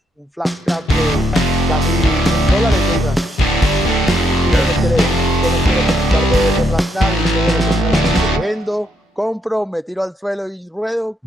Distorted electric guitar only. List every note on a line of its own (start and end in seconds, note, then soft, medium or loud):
0.89 1.10 D2 medium
0.89 1.11 A2 loud
0.89 1.13 D3 loud
1.11 1.30 D2 medium
1.11 1.31 A2 medium
1.35 2.02 F2 medium
1.35 2.03 C3 medium
1.35 2.03 F3 medium
2.02 2.48 D2 medium
2.02 2.48 A2 loud
2.02 2.48 D3 medium
2.48 2.70 C3 medium
2.48 2.71 G3 loud
2.48 2.71 C4 loud
2.70 2.93 G2 medium
2.70 2.93 D3 medium
2.70 2.94 G3 loud
2.94 3.12 D2 medium
2.94 3.13 A2 medium
3.38 3.61 D2 loud
3.38 3.62 A2 loud
3.38 3.61 D3 loud
3.62 3.84 G2 medium
3.62 3.84 D3 loud
3.62 3.85 G3 loud
3.84 4.07 D2 medium
3.84 4.07 A2 loud
3.84 4.07 D3 loud
4.07 4.50 F2 loud
4.07 4.51 C3 medium
4.07 4.52 F3 loud
4.51 4.73 D2 medium
4.51 4.74 A2 medium
4.51 4.75 D3 loud
4.75 4.93 D2 medium
4.75 4.94 A2 medium
4.97 5.65 F2 medium
4.97 5.65 C3 medium
4.97 5.66 F3 loud
5.65 6.11 D2 medium
5.65 6.11 A2 loud
5.65 6.12 D3 loud
6.11 6.32 C3 medium
6.11 6.32 G3 loud
6.11 6.33 C4 loud
6.32 6.55 G2 medium
6.32 6.56 D3 medium
6.32 6.56 G3 medium
6.56 6.75 D2 medium
6.56 6.75 A2 medium
7.01 7.91 A2 loud
7.01 7.92 E3 loud
7.01 7.92 A3 loud
7.92 8.14 D2 loud
7.92 8.15 A2 loud
7.92 8.15 D3 loud
8.15 8.33 D2 medium
8.15 8.34 A2 medium
8.15 8.34 D3 medium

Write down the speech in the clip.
un flash crash de casi mil dólares, Jason. Eh, ¿Usted yes. nos quiere decir? ¿qué, ¿Qué, nos quiere comentar de ese flash crash y qué le recomienda a la gente? ¿Vendo, compro, me tiro al suelo y ruedo?